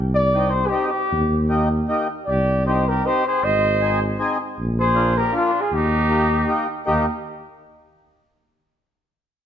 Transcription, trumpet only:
2.29 2.64 G4 medium
2.66 2.88 G4 medium
2.88 3.06 G4 medium
3.06 3.26 G4 medium
3.28 3.45 G#4 medium
3.43 4.02 C5 loud
4.80 5.22 G#4 medium
5.20 5.35 G4 medium
5.37 5.63 D4 medium
5.62 5.76 F4 medium
5.75 6.71 D#4 medium
6.86 7.06 D#4 medium

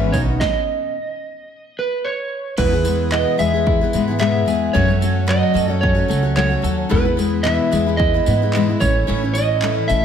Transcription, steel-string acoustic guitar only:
0.00 0.14 E2 medium
0.00 0.14 E3 medium
0.00 0.14 G#3 medium
0.00 0.13 B3 medium
0.00 0.14 C#4 medium
0.00 0.15 B4 medium
0.14 0.41 B3 medium
0.14 0.41 D#4 medium
0.14 0.42 F#4 medium
0.14 0.42 C#5 medium
2.58 2.73 E2 medium
2.58 2.73 B2 medium
2.58 2.73 E3 medium
2.58 2.73 G#3 medium
2.58 2.73 B3 medium
2.58 2.72 G#4 medium
2.73 2.83 E3 soft
2.73 2.85 G#3 soft
2.73 2.86 B3 soft
2.73 2.85 G#4 medium
2.84 3.11 E3 medium
2.84 3.11 G#3 medium
2.84 3.12 B3 medium
2.84 3.11 G#4 medium
3.11 3.39 E2 medium
3.11 3.39 B2 medium
3.11 3.37 E3 medium
3.11 3.37 G#3 medium
3.11 3.39 B3 medium
3.11 3.39 G#4 medium
3.38 3.53 E3 medium
3.38 3.54 G#3 medium
3.38 3.54 B3 medium
3.38 3.52 G#4 medium
3.54 3.82 E3 soft
3.54 3.82 G#3 soft
3.54 3.81 B3 medium
3.54 3.80 G#4 medium
3.81 3.93 E3 soft
3.81 3.94 G#3 soft
3.81 3.94 B3 medium
3.81 3.93 G#4 medium
3.94 4.08 E3 medium
3.94 4.09 G#3 medium
3.94 4.08 B3 medium
3.94 4.06 G#4 medium
4.08 4.19 E3 soft
4.08 4.19 G#3 soft
4.08 4.20 B3 medium
4.08 4.20 G#4 medium
4.19 4.47 E2 medium
4.19 4.47 B2 medium
4.19 4.45 E3 medium
4.19 4.46 G#3 medium
4.19 4.47 B3 medium
4.19 4.48 G#4 medium
4.46 4.74 E3 medium
4.46 4.74 G#3 medium
4.46 4.75 B3 medium
4.46 4.75 G#4 medium
4.74 4.89 F#2 medium
4.74 4.90 C#3 medium
4.74 4.90 F#3 medium
4.74 4.89 A3 medium
4.74 4.88 C#4 medium
4.74 4.87 F#4 medium
4.88 5.00 F#3 soft
4.88 5.01 A3 soft
4.88 5.02 C#4 medium
4.88 5.01 F#4 medium
5.01 5.26 F#3 medium
5.01 5.27 A3 medium
5.01 5.27 C#4 medium
5.01 5.28 F#4 medium
5.27 5.55 F#2 medium
5.27 5.55 C#3 medium
5.27 5.52 F#3 medium
5.27 5.53 A3 medium
5.27 5.54 C#4 medium
5.27 5.55 F#4 medium
5.54 5.70 F#3 medium
5.54 5.69 A3 medium
5.54 5.68 C#4 medium
5.54 5.66 F#4 medium
5.68 5.97 F#3 medium
5.68 5.96 A3 medium
5.68 5.95 C#4 medium
5.68 5.94 F#4 medium
5.95 6.07 F#3 soft
5.95 6.08 A3 medium
5.95 6.09 C#4 medium
5.95 6.09 F#4 medium
6.08 6.24 F#3 medium
6.08 6.23 A3 medium
6.08 6.23 C#4 medium
6.08 6.21 F#4 medium
6.23 6.35 F#3 soft
6.23 6.36 A3 medium
6.23 6.36 C#4 medium
6.23 6.36 F#4 medium
6.36 6.51 F#2 medium
6.36 6.52 C#3 medium
6.36 6.52 F#3 medium
6.36 6.51 A3 medium
6.36 6.49 C#4 medium
6.36 6.49 F#4 loud
6.50 6.61 F#3 soft
6.50 6.61 A3 soft
6.50 6.63 C#4 soft
6.50 6.63 F#4 medium
6.62 6.89 F#3 medium
6.62 6.90 A3 medium
6.62 6.90 C#4 medium
6.62 6.91 F#4 medium
6.89 7.05 E2 medium
6.89 7.05 B2 medium
6.89 7.05 E3 medium
6.89 7.06 G#3 medium
6.89 7.05 B3 medium
6.89 7.04 E4 loud
7.05 7.16 E3 soft
7.05 7.17 G#3 soft
7.05 7.18 B3 medium
7.05 7.18 E4 medium
7.17 7.44 E3 medium
7.17 7.44 G#3 medium
7.17 7.44 B3 medium
7.17 7.44 E4 medium
7.43 7.72 E2 medium
7.43 7.72 B2 medium
7.43 7.70 E3 medium
7.43 7.72 G#3 medium
7.43 7.72 B3 medium
7.43 7.73 E4 medium
7.71 7.87 E3 medium
7.71 7.87 G#3 medium
7.71 7.87 B3 medium
7.71 7.85 E4 medium
7.86 8.15 E3 soft
7.86 8.15 G#3 medium
7.86 8.14 B3 medium
7.86 8.13 E4 medium
8.14 8.25 E3 soft
8.14 8.26 G#3 medium
8.14 8.27 B3 medium
8.14 8.27 E4 medium
8.26 8.42 E3 medium
8.26 8.42 G#3 medium
8.26 8.42 B3 medium
8.26 8.41 E4 medium
8.42 8.55 E3 soft
8.42 8.55 G#3 medium
8.42 8.55 B3 medium
8.42 8.54 E4 medium
8.55 8.70 E2 medium
8.55 8.70 B2 medium
8.55 8.70 E3 medium
8.55 8.69 G#3 medium
8.55 8.68 B3 loud
8.55 8.67 E4 medium
8.68 8.79 E3 soft
8.68 8.81 G#3 soft
8.68 8.81 B3 medium
8.68 8.81 E4 medium
8.80 9.07 E3 medium
8.80 9.07 A3 medium
8.80 9.08 C#4 medium
8.80 9.08 E4 medium
9.07 9.23 A2 medium
9.07 9.23 E3 medium
9.07 9.23 A3 medium
9.07 9.23 C#4 medium
9.07 9.21 E4 loud
9.23 9.35 A3 soft
9.23 9.35 C#4 medium
9.23 9.35 E4 medium
9.34 9.61 E3 medium
9.34 9.62 A3 medium
9.34 9.63 C#4 medium
9.34 9.63 E4 medium
9.62 9.90 A2 medium
9.62 9.87 E3 medium
9.62 9.88 A3 medium
9.62 9.89 C#4 medium
9.62 9.90 E4 medium
9.88 10.04 E3 medium
9.88 10.04 A3 medium
9.88 10.04 C#4 medium
9.88 10.03 E4 medium

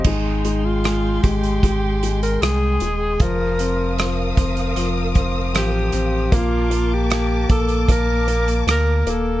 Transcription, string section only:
0.06 3.18 G#3 medium
0.06 3.18 G5 medium
0.06 3.18 C6 medium
3.20 6.30 A#4 medium
3.20 6.30 F5 medium
3.20 6.30 D#6 medium
6.32 9.40 A#3 medium
6.32 9.40 A5 medium
6.32 9.40 D6 medium

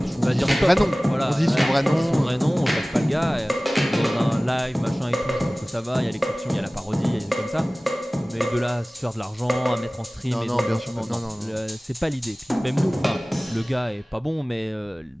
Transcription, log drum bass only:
0.00 0.20 B1 loud
0.23 0.73 B1 loud
0.77 1.02 A1 medium
1.04 1.44 B1 loud
1.48 1.83 B1 loud
1.86 2.11 C2 loud
2.13 2.39 C2 loud
2.41 2.91 C2 loud
2.95 3.51 D2 medium
3.50 3.75 C2 medium
3.77 3.92 C2 medium
3.93 4.03 D2 medium
4.20 4.31 C2 medium

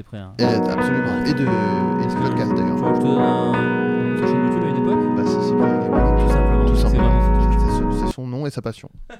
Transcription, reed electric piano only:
0.40 2.80 B3 medium
0.40 2.81 D#4 medium
0.45 2.82 F#4 medium
0.45 2.83 A#4 medium
2.83 3.00 B3 medium
2.83 3.01 D#4 medium
2.83 3.01 F#4 medium
2.83 3.02 A#4 medium
3.17 5.56 B3 medium
3.17 5.57 D#4 medium
3.21 5.58 F#4 medium
3.21 5.59 A#4 medium
5.60 5.91 B3 medium
5.60 5.92 D#4 medium
5.60 5.92 F#4 medium
5.60 5.93 A#4 medium
5.93 8.11 C#4 medium
5.93 8.11 D#4 medium
5.97 8.11 F#4 medium
5.97 8.11 B4 medium

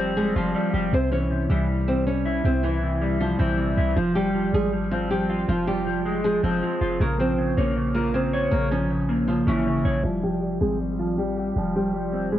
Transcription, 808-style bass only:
0.00 0.32 F1 loud
0.36 0.54 F1 loud
0.74 0.92 F1 loud
0.93 1.47 C2 loud
1.50 2.41 C2 loud
2.44 3.36 C2 loud
3.40 3.76 A#1 loud
3.77 3.96 C2 loud
3.97 4.51 F1 loud
4.53 5.45 G#1 loud
5.48 6.40 F1 loud
6.43 6.62 F1 loud
6.81 6.99 F1 loud
7.00 7.55 A#1 loud
7.57 8.48 A#1 loud
8.52 9.43 A#1 loud
9.47 9.84 G#1 loud
9.85 10.03 A#1 loud
10.04 10.59 F1 loud
10.61 11.52 G#1 loud
11.56 12.39 F1 loud

